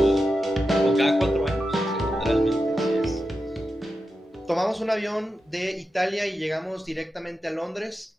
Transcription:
Already playing: G2 D4 G4 A#4 E5
0.17 closed hi-hat
0.42 G2, closed hi-hat
0.56 kick
0.68 G2 D4 G4 A#4 E5, snare, closed hi-hat
0.95 closed hi-hat
1.08 closed hi-hat
1.21 G2, kick, closed hi-hat
1.47 G2 E6, kick, closed hi-hat
1.60 D6
1.72 G2 A#5, snare, closed hi-hat
1.87 A5
1.99 C#2 A#5, kick, closed hi-hat
2.13 G5
2.25 D2 D4 E4 A4 E5, kick, closed hi-hat
2.51 D2, closed hi-hat
2.77 D2 D4 E4 A4 E5, snare, closed hi-hat
3.04 E2, kick, closed hi-hat
3.17 closed hi-hat
3.30 D2, kick, closed hi-hat
3.56 D2, kick, closed hi-hat
3.69 closed hi-hat
3.82 D2, snare, closed hi-hat
4.08 F#2, closed hi-hat
4.33 G2 D4 G4 B4 F#5, kick, closed hi-hat
4.60 G2, closed hi-hat
4.74 kick
4.85 G2 D4 G4 B4 F#5, snare, closed hi-hat
5.12 A2, closed hi-hat
5.39 G2, kick, closed hi-hat
5.65 G2, kick, closed hi-hat
5.91 G2, snare
6.04 high tom
6.17 F#2, mid tom
6.30 floor tom

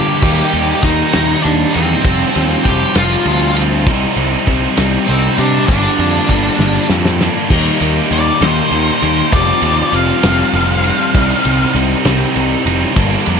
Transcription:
Already playing: G2 D3 G3 A#3 D4 G4 G5
0.22 D#2 D#3 G3 A#3 D#4, kick, crash
0.53 D#2 G3 A#3 D#4, ride
0.82 D#2 D#3 G3 A#3 D#4 D#5, kick, ride
1.13 D#2 D#3 G3 A#3 D#4, snare, ride
1.42 D#2 D#3 G3 A#3 D4 D#4 D5, ride
1.73 E2 G3 A#3 C4 D#4 C5, ride
2.04 F1 F3 G3 C4 F4, kick, ride
2.35 D#2 G3 C4 F4, ride
2.64 F1 F3 G3 C4 F4 G4 G5, kick, ride
2.95 F1 F3 G3 C4 F4 F5, snare, ride
3.25 D2 F3 G3 C4 F4, ride
3.56 G3 C4 F4, ride
3.86 C2 C3 G3 C4 D#4, kick, ride
4.17 C2 G3 C4 D#4, ride
4.46 C2 C3 G3 C4 D#4, kick, ride
4.77 C2 G3 C4 D#4, snare, ride
4.81 C3
5.07 C2 C3 G3 C4 D#4 C5, ride
5.37 C3 G3 C4 D4 D#4 D5, ride
5.66 G1 G2 D3 G3 A#3 D4 D5, kick, ride
5.98 F2 G3 A#3 D4, ride
6.29 G1 D3 G3 A#3 D4, kick, ride
6.59 G1 G2 D3 G3 A#3 D4, snare
6.89 F2 D3 G3 A#3 D4, snare
7.05 snare
7.20 G3 A#3 D4, snare
7.49 D#2 D#3 G3 A#3 D#4 G4, kick, crash
7.80 D#2 G3 A#3 D#4 G4, ride
8.11 D#2 D#3 G3 A#3 D#4 G4 D5, ride
8.41 D#2 D#3 G3 A#3 D#4 G4 C5, snare, ride
8.71 D#2 D#3 G3 A#3 D#4, ride
9.02 D#2 G3 A#3 D#4 G4, ride
9.32 F1 F3 G3 C4 F4 D5, kick, ride
9.62 D#2 G3 C4 F4, ride
9.93 F1 F3 G3 C4 F4 F5, ride
10.23 F1 F3 G3 C4 F4, snare, ride
10.53 F1 F3 G3 C4 F4, ride
10.83 G3 C4 F4, ride
11.14 C2 C3 G3 C4 D#4, kick, ride
11.45 C2 G3 C4 D#4, ride
11.75 C2 C3 G3 C4 D#4, ride
12.05 C2 C3 G3 C4 D#4, snare, ride
12.35 C2 C3 G3 C4 D#4, ride
12.66 F1 G3 C4 D#4, ride
12.96 G1 G2 D3 G3 A#3 D4, kick, ride
13.26 F2 G3 A#3 D4, ride

